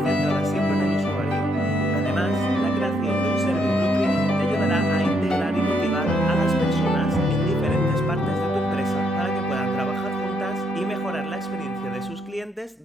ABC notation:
X:1
M:4/4
L:1/16
Q:1/4=116
K:G
V:1 name="Violin"
e2 d2 e4 d2 g2 e4 | _e4 d2 c2 d4 e4 | e2 d2 e4 d2 f2 d4 | c4 B2 A2 B4 c4 |
G16- | G16 |]
V:2 name="Viola"
B,4 E2 D2 D4 B,4 | C8 C8- | C4 B,4 D4 D4 | E2 E2 D8 C2 z2 |
B,16- | B,16 |]
V:3 name="Grand piano"
G,, D, G D G,, D, G D G,, D, G D G,, D, G D | G,, G, G C G,, G, G C G,, G, G C G,, G, G C | G,, D, G B, G,, D, G B, F,, F, A A, F,, F, A A, | E,, E, G C E,, E, G C D,, A,, F A, D,, A,, F A, |
[G,,G,B,Gdg]16- | [G,,G,B,Gdg]16 |]
V:4 name="Cello" clef=bass
G,8 B,4 A,4 | G,2 B,2 A,8 G,4 | G,4 A,2 G,2 F,4 B,2 A,2 | G,4 G,4 F,2 E,2 E,2 z2 |
G,16- | G,16 |]